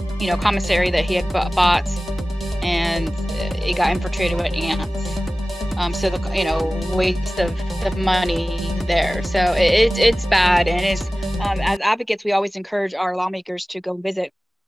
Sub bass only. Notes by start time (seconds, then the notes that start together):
0.09 G1
0.31 G1
0.64 G1
0.75 G1
0.97 G1
1.20 G1
1.52 G1
1.64 G1
1.86 G1
2.08 G1
2.40 G1
2.52 G1
2.74 G1
2.96 G1
3.29 G1
3.40 G1
3.62 G1
3.84 G1
4.17 G1
4.28 G1
4.51 G1
4.73 G1
5.05 G1
5.17 G1
5.39 G1
5.61 G1
5.93 G1
6.05 G1
6.27 G1
6.49 G1
6.82 G1
6.93 G1
7.15 G1
7.37 G1
7.70 G1
7.81 G1
8.03 G1
8.26 G1
8.58 G1
8.70 G1
8.92 G1
9.14 G1
9.46 G1
9.58 G1
9.80 G1
10.02 G1
10.35 G1
10.46 G1
10.68 G1
10.90 G1
11.23 G1
11.34 G1
11.56 G1